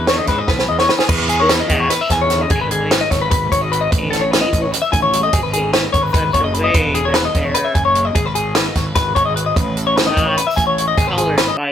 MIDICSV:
0, 0, Header, 1, 4, 480
1, 0, Start_track
1, 0, Key_signature, 4, "major"
1, 0, Tempo, 403769
1, 1292, Time_signature, 7, 3, 24, 8
1, 13754, End_track
2, 0, Start_track
2, 0, Title_t, "Clean electric guitar"
2, 0, Program_c, 0, 27
2, 100, Note_on_c, 0, 73, 76
2, 209, Note_off_c, 0, 73, 0
2, 214, Note_on_c, 0, 75, 66
2, 332, Note_off_c, 0, 75, 0
2, 337, Note_on_c, 0, 71, 69
2, 457, Note_off_c, 0, 71, 0
2, 457, Note_on_c, 0, 75, 59
2, 574, Note_off_c, 0, 75, 0
2, 576, Note_on_c, 0, 71, 71
2, 814, Note_off_c, 0, 71, 0
2, 817, Note_on_c, 0, 75, 63
2, 934, Note_off_c, 0, 75, 0
2, 943, Note_on_c, 0, 73, 63
2, 1057, Note_off_c, 0, 73, 0
2, 1057, Note_on_c, 0, 71, 66
2, 1168, Note_off_c, 0, 71, 0
2, 1173, Note_on_c, 0, 68, 59
2, 1289, Note_off_c, 0, 68, 0
2, 1294, Note_on_c, 0, 71, 80
2, 1533, Note_off_c, 0, 71, 0
2, 1538, Note_on_c, 0, 68, 79
2, 1656, Note_off_c, 0, 68, 0
2, 1662, Note_on_c, 0, 73, 73
2, 1778, Note_off_c, 0, 73, 0
2, 1779, Note_on_c, 0, 71, 86
2, 1896, Note_off_c, 0, 71, 0
2, 1899, Note_on_c, 0, 75, 70
2, 2141, Note_off_c, 0, 75, 0
2, 2141, Note_on_c, 0, 73, 68
2, 2258, Note_off_c, 0, 73, 0
2, 2261, Note_on_c, 0, 71, 83
2, 2378, Note_off_c, 0, 71, 0
2, 2392, Note_on_c, 0, 76, 68
2, 2511, Note_off_c, 0, 76, 0
2, 2511, Note_on_c, 0, 80, 76
2, 2623, Note_off_c, 0, 80, 0
2, 2633, Note_on_c, 0, 73, 70
2, 2868, Note_off_c, 0, 73, 0
2, 2868, Note_on_c, 0, 75, 69
2, 2982, Note_off_c, 0, 75, 0
2, 2985, Note_on_c, 0, 68, 86
2, 3100, Note_off_c, 0, 68, 0
2, 3105, Note_on_c, 0, 71, 69
2, 3220, Note_off_c, 0, 71, 0
2, 3225, Note_on_c, 0, 68, 77
2, 3467, Note_off_c, 0, 68, 0
2, 3467, Note_on_c, 0, 71, 78
2, 3578, Note_on_c, 0, 75, 72
2, 3581, Note_off_c, 0, 71, 0
2, 3692, Note_off_c, 0, 75, 0
2, 3692, Note_on_c, 0, 73, 77
2, 3813, Note_off_c, 0, 73, 0
2, 3822, Note_on_c, 0, 71, 74
2, 3917, Note_off_c, 0, 71, 0
2, 3932, Note_on_c, 0, 71, 79
2, 4173, Note_off_c, 0, 71, 0
2, 4182, Note_on_c, 0, 73, 77
2, 4299, Note_off_c, 0, 73, 0
2, 4299, Note_on_c, 0, 75, 69
2, 4416, Note_off_c, 0, 75, 0
2, 4419, Note_on_c, 0, 71, 75
2, 4528, Note_on_c, 0, 75, 70
2, 4536, Note_off_c, 0, 71, 0
2, 4650, Note_off_c, 0, 75, 0
2, 4650, Note_on_c, 0, 71, 87
2, 4879, Note_on_c, 0, 69, 82
2, 4892, Note_off_c, 0, 71, 0
2, 5005, Note_on_c, 0, 73, 75
2, 5007, Note_off_c, 0, 69, 0
2, 5128, Note_off_c, 0, 73, 0
2, 5128, Note_on_c, 0, 71, 84
2, 5242, Note_off_c, 0, 71, 0
2, 5247, Note_on_c, 0, 75, 70
2, 5492, Note_off_c, 0, 75, 0
2, 5492, Note_on_c, 0, 73, 67
2, 5604, Note_off_c, 0, 73, 0
2, 5604, Note_on_c, 0, 71, 79
2, 5727, Note_on_c, 0, 76, 71
2, 5728, Note_off_c, 0, 71, 0
2, 5846, Note_off_c, 0, 76, 0
2, 5851, Note_on_c, 0, 80, 74
2, 5968, Note_off_c, 0, 80, 0
2, 5973, Note_on_c, 0, 73, 68
2, 6213, Note_off_c, 0, 73, 0
2, 6221, Note_on_c, 0, 75, 71
2, 6337, Note_off_c, 0, 75, 0
2, 6340, Note_on_c, 0, 68, 83
2, 6451, Note_off_c, 0, 68, 0
2, 6456, Note_on_c, 0, 71, 69
2, 6574, Note_off_c, 0, 71, 0
2, 6580, Note_on_c, 0, 68, 81
2, 6810, Note_off_c, 0, 68, 0
2, 6814, Note_on_c, 0, 71, 84
2, 6925, Note_on_c, 0, 75, 71
2, 6933, Note_off_c, 0, 71, 0
2, 7040, Note_off_c, 0, 75, 0
2, 7045, Note_on_c, 0, 73, 76
2, 7167, Note_off_c, 0, 73, 0
2, 7167, Note_on_c, 0, 71, 67
2, 7274, Note_off_c, 0, 71, 0
2, 7288, Note_on_c, 0, 71, 74
2, 7525, Note_off_c, 0, 71, 0
2, 7530, Note_on_c, 0, 73, 72
2, 7650, Note_off_c, 0, 73, 0
2, 7657, Note_on_c, 0, 75, 65
2, 7774, Note_off_c, 0, 75, 0
2, 7774, Note_on_c, 0, 71, 74
2, 7889, Note_off_c, 0, 71, 0
2, 7893, Note_on_c, 0, 75, 65
2, 8015, Note_off_c, 0, 75, 0
2, 8015, Note_on_c, 0, 71, 84
2, 8252, Note_off_c, 0, 71, 0
2, 8257, Note_on_c, 0, 68, 81
2, 8374, Note_off_c, 0, 68, 0
2, 8383, Note_on_c, 0, 73, 70
2, 8496, Note_off_c, 0, 73, 0
2, 8502, Note_on_c, 0, 71, 79
2, 8615, Note_off_c, 0, 71, 0
2, 8620, Note_on_c, 0, 75, 69
2, 8854, Note_off_c, 0, 75, 0
2, 8854, Note_on_c, 0, 73, 70
2, 8969, Note_on_c, 0, 71, 73
2, 8972, Note_off_c, 0, 73, 0
2, 9089, Note_off_c, 0, 71, 0
2, 9089, Note_on_c, 0, 76, 65
2, 9207, Note_off_c, 0, 76, 0
2, 9212, Note_on_c, 0, 80, 70
2, 9328, Note_off_c, 0, 80, 0
2, 9333, Note_on_c, 0, 73, 67
2, 9569, Note_off_c, 0, 73, 0
2, 9569, Note_on_c, 0, 75, 66
2, 9687, Note_on_c, 0, 68, 84
2, 9689, Note_off_c, 0, 75, 0
2, 9816, Note_off_c, 0, 68, 0
2, 9816, Note_on_c, 0, 71, 72
2, 9923, Note_off_c, 0, 71, 0
2, 9928, Note_on_c, 0, 68, 79
2, 10169, Note_off_c, 0, 68, 0
2, 10169, Note_on_c, 0, 71, 82
2, 10289, Note_off_c, 0, 71, 0
2, 10294, Note_on_c, 0, 75, 70
2, 10412, Note_off_c, 0, 75, 0
2, 10412, Note_on_c, 0, 73, 74
2, 10529, Note_off_c, 0, 73, 0
2, 10529, Note_on_c, 0, 71, 72
2, 10631, Note_off_c, 0, 71, 0
2, 10645, Note_on_c, 0, 71, 86
2, 10875, Note_off_c, 0, 71, 0
2, 10880, Note_on_c, 0, 73, 79
2, 10997, Note_off_c, 0, 73, 0
2, 11002, Note_on_c, 0, 75, 71
2, 11122, Note_off_c, 0, 75, 0
2, 11127, Note_on_c, 0, 71, 76
2, 11243, Note_off_c, 0, 71, 0
2, 11248, Note_on_c, 0, 75, 70
2, 11372, Note_off_c, 0, 75, 0
2, 11372, Note_on_c, 0, 71, 85
2, 11616, Note_off_c, 0, 71, 0
2, 11616, Note_on_c, 0, 69, 81
2, 11727, Note_off_c, 0, 69, 0
2, 11731, Note_on_c, 0, 73, 73
2, 11844, Note_off_c, 0, 73, 0
2, 11844, Note_on_c, 0, 71, 81
2, 11962, Note_off_c, 0, 71, 0
2, 11966, Note_on_c, 0, 75, 75
2, 12211, Note_off_c, 0, 75, 0
2, 12211, Note_on_c, 0, 73, 68
2, 12327, Note_on_c, 0, 71, 82
2, 12328, Note_off_c, 0, 73, 0
2, 12444, Note_on_c, 0, 76, 67
2, 12446, Note_off_c, 0, 71, 0
2, 12554, Note_off_c, 0, 76, 0
2, 12559, Note_on_c, 0, 80, 77
2, 12677, Note_off_c, 0, 80, 0
2, 12682, Note_on_c, 0, 73, 69
2, 12923, Note_off_c, 0, 73, 0
2, 12930, Note_on_c, 0, 75, 69
2, 13047, Note_off_c, 0, 75, 0
2, 13048, Note_on_c, 0, 68, 78
2, 13167, Note_off_c, 0, 68, 0
2, 13167, Note_on_c, 0, 71, 71
2, 13284, Note_off_c, 0, 71, 0
2, 13288, Note_on_c, 0, 68, 77
2, 13518, Note_off_c, 0, 68, 0
2, 13523, Note_on_c, 0, 71, 86
2, 13643, Note_off_c, 0, 71, 0
2, 13646, Note_on_c, 0, 75, 67
2, 13754, Note_off_c, 0, 75, 0
2, 13754, End_track
3, 0, Start_track
3, 0, Title_t, "Fingered electric bass"
3, 0, Program_c, 1, 33
3, 0, Note_on_c, 1, 40, 89
3, 221, Note_off_c, 1, 40, 0
3, 334, Note_on_c, 1, 44, 76
3, 537, Note_off_c, 1, 44, 0
3, 571, Note_on_c, 1, 35, 79
3, 776, Note_off_c, 1, 35, 0
3, 811, Note_on_c, 1, 40, 80
3, 1016, Note_off_c, 1, 40, 0
3, 1293, Note_on_c, 1, 40, 98
3, 1908, Note_off_c, 1, 40, 0
3, 2019, Note_on_c, 1, 40, 85
3, 2222, Note_off_c, 1, 40, 0
3, 2492, Note_on_c, 1, 40, 83
3, 2902, Note_off_c, 1, 40, 0
3, 2974, Note_on_c, 1, 32, 100
3, 3588, Note_off_c, 1, 32, 0
3, 3696, Note_on_c, 1, 32, 87
3, 3900, Note_off_c, 1, 32, 0
3, 3940, Note_on_c, 1, 32, 82
3, 4142, Note_off_c, 1, 32, 0
3, 4179, Note_on_c, 1, 32, 98
3, 4586, Note_off_c, 1, 32, 0
3, 4664, Note_on_c, 1, 33, 107
3, 5273, Note_off_c, 1, 33, 0
3, 5384, Note_on_c, 1, 33, 90
3, 5584, Note_off_c, 1, 33, 0
3, 5861, Note_on_c, 1, 33, 84
3, 6266, Note_off_c, 1, 33, 0
3, 6337, Note_on_c, 1, 32, 95
3, 6948, Note_off_c, 1, 32, 0
3, 7061, Note_on_c, 1, 32, 84
3, 7261, Note_off_c, 1, 32, 0
3, 7299, Note_on_c, 1, 32, 85
3, 7500, Note_off_c, 1, 32, 0
3, 7532, Note_on_c, 1, 30, 91
3, 7940, Note_off_c, 1, 30, 0
3, 8017, Note_on_c, 1, 28, 104
3, 8627, Note_off_c, 1, 28, 0
3, 8737, Note_on_c, 1, 28, 81
3, 8939, Note_off_c, 1, 28, 0
3, 9213, Note_on_c, 1, 30, 80
3, 9620, Note_off_c, 1, 30, 0
3, 9689, Note_on_c, 1, 32, 92
3, 10302, Note_off_c, 1, 32, 0
3, 10406, Note_on_c, 1, 32, 88
3, 10611, Note_off_c, 1, 32, 0
3, 10648, Note_on_c, 1, 32, 85
3, 10852, Note_off_c, 1, 32, 0
3, 10890, Note_on_c, 1, 32, 101
3, 11297, Note_off_c, 1, 32, 0
3, 11366, Note_on_c, 1, 33, 98
3, 11979, Note_off_c, 1, 33, 0
3, 12087, Note_on_c, 1, 33, 89
3, 12291, Note_off_c, 1, 33, 0
3, 12563, Note_on_c, 1, 33, 79
3, 12973, Note_off_c, 1, 33, 0
3, 13045, Note_on_c, 1, 32, 92
3, 13658, Note_off_c, 1, 32, 0
3, 13754, End_track
4, 0, Start_track
4, 0, Title_t, "Drums"
4, 85, Note_on_c, 9, 42, 67
4, 88, Note_on_c, 9, 38, 92
4, 204, Note_off_c, 9, 42, 0
4, 206, Note_off_c, 9, 38, 0
4, 323, Note_on_c, 9, 42, 53
4, 326, Note_on_c, 9, 38, 30
4, 330, Note_on_c, 9, 36, 71
4, 442, Note_off_c, 9, 42, 0
4, 444, Note_off_c, 9, 38, 0
4, 448, Note_off_c, 9, 36, 0
4, 568, Note_on_c, 9, 38, 49
4, 572, Note_on_c, 9, 36, 88
4, 687, Note_off_c, 9, 38, 0
4, 691, Note_off_c, 9, 36, 0
4, 698, Note_on_c, 9, 38, 48
4, 816, Note_off_c, 9, 38, 0
4, 935, Note_on_c, 9, 38, 61
4, 1054, Note_off_c, 9, 38, 0
4, 1059, Note_on_c, 9, 38, 78
4, 1176, Note_off_c, 9, 38, 0
4, 1176, Note_on_c, 9, 38, 70
4, 1294, Note_on_c, 9, 49, 104
4, 1295, Note_off_c, 9, 38, 0
4, 1295, Note_on_c, 9, 36, 110
4, 1413, Note_off_c, 9, 49, 0
4, 1414, Note_off_c, 9, 36, 0
4, 1535, Note_on_c, 9, 42, 66
4, 1654, Note_off_c, 9, 42, 0
4, 1774, Note_on_c, 9, 42, 92
4, 1776, Note_on_c, 9, 38, 103
4, 1893, Note_off_c, 9, 42, 0
4, 1895, Note_off_c, 9, 38, 0
4, 2014, Note_on_c, 9, 42, 69
4, 2018, Note_on_c, 9, 36, 73
4, 2133, Note_off_c, 9, 42, 0
4, 2136, Note_off_c, 9, 36, 0
4, 2261, Note_on_c, 9, 42, 94
4, 2264, Note_on_c, 9, 38, 33
4, 2380, Note_off_c, 9, 42, 0
4, 2383, Note_off_c, 9, 38, 0
4, 2498, Note_on_c, 9, 36, 73
4, 2498, Note_on_c, 9, 42, 69
4, 2500, Note_on_c, 9, 38, 34
4, 2616, Note_off_c, 9, 36, 0
4, 2617, Note_off_c, 9, 42, 0
4, 2619, Note_off_c, 9, 38, 0
4, 2732, Note_on_c, 9, 42, 63
4, 2735, Note_on_c, 9, 38, 33
4, 2851, Note_off_c, 9, 42, 0
4, 2853, Note_off_c, 9, 38, 0
4, 2969, Note_on_c, 9, 42, 88
4, 2977, Note_on_c, 9, 36, 101
4, 3088, Note_off_c, 9, 42, 0
4, 3096, Note_off_c, 9, 36, 0
4, 3219, Note_on_c, 9, 42, 68
4, 3338, Note_off_c, 9, 42, 0
4, 3458, Note_on_c, 9, 42, 88
4, 3461, Note_on_c, 9, 38, 111
4, 3577, Note_off_c, 9, 42, 0
4, 3579, Note_off_c, 9, 38, 0
4, 3700, Note_on_c, 9, 36, 75
4, 3703, Note_on_c, 9, 42, 64
4, 3706, Note_on_c, 9, 38, 35
4, 3819, Note_off_c, 9, 36, 0
4, 3822, Note_off_c, 9, 42, 0
4, 3825, Note_off_c, 9, 38, 0
4, 3938, Note_on_c, 9, 42, 92
4, 3940, Note_on_c, 9, 36, 109
4, 4057, Note_off_c, 9, 42, 0
4, 4059, Note_off_c, 9, 36, 0
4, 4182, Note_on_c, 9, 36, 73
4, 4186, Note_on_c, 9, 42, 67
4, 4301, Note_off_c, 9, 36, 0
4, 4305, Note_off_c, 9, 42, 0
4, 4429, Note_on_c, 9, 42, 71
4, 4548, Note_off_c, 9, 42, 0
4, 4662, Note_on_c, 9, 36, 106
4, 4662, Note_on_c, 9, 42, 91
4, 4781, Note_off_c, 9, 36, 0
4, 4781, Note_off_c, 9, 42, 0
4, 4908, Note_on_c, 9, 42, 73
4, 4910, Note_on_c, 9, 38, 34
4, 5026, Note_off_c, 9, 42, 0
4, 5029, Note_off_c, 9, 38, 0
4, 5150, Note_on_c, 9, 42, 93
4, 5152, Note_on_c, 9, 38, 101
4, 5268, Note_off_c, 9, 42, 0
4, 5271, Note_off_c, 9, 38, 0
4, 5384, Note_on_c, 9, 36, 75
4, 5386, Note_on_c, 9, 42, 69
4, 5503, Note_off_c, 9, 36, 0
4, 5505, Note_off_c, 9, 42, 0
4, 5628, Note_on_c, 9, 42, 99
4, 5747, Note_off_c, 9, 42, 0
4, 5861, Note_on_c, 9, 36, 81
4, 5864, Note_on_c, 9, 42, 75
4, 5980, Note_off_c, 9, 36, 0
4, 5983, Note_off_c, 9, 42, 0
4, 6102, Note_on_c, 9, 42, 76
4, 6221, Note_off_c, 9, 42, 0
4, 6334, Note_on_c, 9, 42, 91
4, 6339, Note_on_c, 9, 36, 104
4, 6453, Note_off_c, 9, 42, 0
4, 6458, Note_off_c, 9, 36, 0
4, 6578, Note_on_c, 9, 42, 68
4, 6697, Note_off_c, 9, 42, 0
4, 6816, Note_on_c, 9, 42, 84
4, 6818, Note_on_c, 9, 38, 102
4, 6935, Note_off_c, 9, 42, 0
4, 6937, Note_off_c, 9, 38, 0
4, 7060, Note_on_c, 9, 36, 77
4, 7061, Note_on_c, 9, 42, 65
4, 7179, Note_off_c, 9, 36, 0
4, 7180, Note_off_c, 9, 42, 0
4, 7300, Note_on_c, 9, 36, 109
4, 7302, Note_on_c, 9, 42, 90
4, 7419, Note_off_c, 9, 36, 0
4, 7420, Note_off_c, 9, 42, 0
4, 7538, Note_on_c, 9, 42, 66
4, 7539, Note_on_c, 9, 36, 74
4, 7657, Note_off_c, 9, 42, 0
4, 7658, Note_off_c, 9, 36, 0
4, 7779, Note_on_c, 9, 42, 62
4, 7898, Note_off_c, 9, 42, 0
4, 8014, Note_on_c, 9, 42, 90
4, 8017, Note_on_c, 9, 36, 109
4, 8133, Note_off_c, 9, 42, 0
4, 8136, Note_off_c, 9, 36, 0
4, 8257, Note_on_c, 9, 42, 65
4, 8376, Note_off_c, 9, 42, 0
4, 8485, Note_on_c, 9, 42, 90
4, 8487, Note_on_c, 9, 38, 103
4, 8604, Note_off_c, 9, 42, 0
4, 8606, Note_off_c, 9, 38, 0
4, 8733, Note_on_c, 9, 42, 62
4, 8735, Note_on_c, 9, 36, 79
4, 8851, Note_off_c, 9, 42, 0
4, 8854, Note_off_c, 9, 36, 0
4, 8970, Note_on_c, 9, 42, 92
4, 9088, Note_off_c, 9, 42, 0
4, 9213, Note_on_c, 9, 42, 73
4, 9214, Note_on_c, 9, 36, 81
4, 9332, Note_off_c, 9, 42, 0
4, 9333, Note_off_c, 9, 36, 0
4, 9453, Note_on_c, 9, 42, 70
4, 9572, Note_off_c, 9, 42, 0
4, 9691, Note_on_c, 9, 42, 92
4, 9694, Note_on_c, 9, 36, 108
4, 9810, Note_off_c, 9, 42, 0
4, 9813, Note_off_c, 9, 36, 0
4, 9929, Note_on_c, 9, 42, 69
4, 10048, Note_off_c, 9, 42, 0
4, 10162, Note_on_c, 9, 42, 95
4, 10164, Note_on_c, 9, 38, 108
4, 10281, Note_off_c, 9, 42, 0
4, 10283, Note_off_c, 9, 38, 0
4, 10407, Note_on_c, 9, 42, 70
4, 10409, Note_on_c, 9, 38, 33
4, 10410, Note_on_c, 9, 36, 77
4, 10526, Note_off_c, 9, 42, 0
4, 10528, Note_off_c, 9, 38, 0
4, 10529, Note_off_c, 9, 36, 0
4, 10643, Note_on_c, 9, 42, 87
4, 10646, Note_on_c, 9, 38, 34
4, 10649, Note_on_c, 9, 36, 99
4, 10762, Note_off_c, 9, 42, 0
4, 10765, Note_off_c, 9, 38, 0
4, 10768, Note_off_c, 9, 36, 0
4, 10889, Note_on_c, 9, 42, 71
4, 10891, Note_on_c, 9, 36, 78
4, 11008, Note_off_c, 9, 42, 0
4, 11010, Note_off_c, 9, 36, 0
4, 11136, Note_on_c, 9, 42, 66
4, 11255, Note_off_c, 9, 42, 0
4, 11370, Note_on_c, 9, 36, 108
4, 11373, Note_on_c, 9, 42, 81
4, 11488, Note_off_c, 9, 36, 0
4, 11492, Note_off_c, 9, 42, 0
4, 11611, Note_on_c, 9, 42, 62
4, 11730, Note_off_c, 9, 42, 0
4, 11856, Note_on_c, 9, 42, 82
4, 11858, Note_on_c, 9, 38, 97
4, 11975, Note_off_c, 9, 42, 0
4, 11977, Note_off_c, 9, 38, 0
4, 12088, Note_on_c, 9, 36, 79
4, 12091, Note_on_c, 9, 42, 66
4, 12207, Note_off_c, 9, 36, 0
4, 12210, Note_off_c, 9, 42, 0
4, 12334, Note_on_c, 9, 42, 91
4, 12453, Note_off_c, 9, 42, 0
4, 12568, Note_on_c, 9, 36, 74
4, 12572, Note_on_c, 9, 42, 63
4, 12687, Note_off_c, 9, 36, 0
4, 12691, Note_off_c, 9, 42, 0
4, 12816, Note_on_c, 9, 42, 70
4, 12935, Note_off_c, 9, 42, 0
4, 13048, Note_on_c, 9, 36, 108
4, 13053, Note_on_c, 9, 42, 87
4, 13167, Note_off_c, 9, 36, 0
4, 13172, Note_off_c, 9, 42, 0
4, 13286, Note_on_c, 9, 42, 68
4, 13405, Note_off_c, 9, 42, 0
4, 13522, Note_on_c, 9, 42, 92
4, 13525, Note_on_c, 9, 38, 105
4, 13641, Note_off_c, 9, 42, 0
4, 13644, Note_off_c, 9, 38, 0
4, 13754, End_track
0, 0, End_of_file